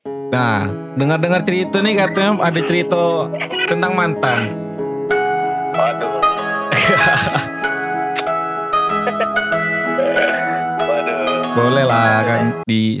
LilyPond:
<<
  \new Staff \with { instrumentName = "Mandolin" } { \time 4/4 \key cis \minor \tempo 4 = 95 r1 | r1 | fis''4 e''8. dis''16 cis''8. e''16 gis''8. r16 | fis''4 e''8. dis''16 e''8. fis''16 e''8. r16 |
fis''4 e''8. dis''16 cis''8. e''16 gis''8. r16 | }
  \new Staff \with { instrumentName = "Steel-string acoustic guitar" } { \clef bass \time 4/4 \key cis \minor << { r8 cis'4 gis'4 dis'4 fis'8 | r8 cis'4 fis'16 gis'8. dis'4 r8 | gis'8 e'4 gis'2 cis'8 | gis'8 e'4 gis'2 <e b e' gis'>8 |
e'4 gis'2 b8 gis'8 | } \\ { cis4 e4 gis,4 e4 | cis4 e4 gis,4 e8 cis8 | cis4 e4 gis,4 e4 | cis4 e4 gis,4 e8 e,8~ |
e,8 e4 b,4 e4 e,8 | } >> }
>>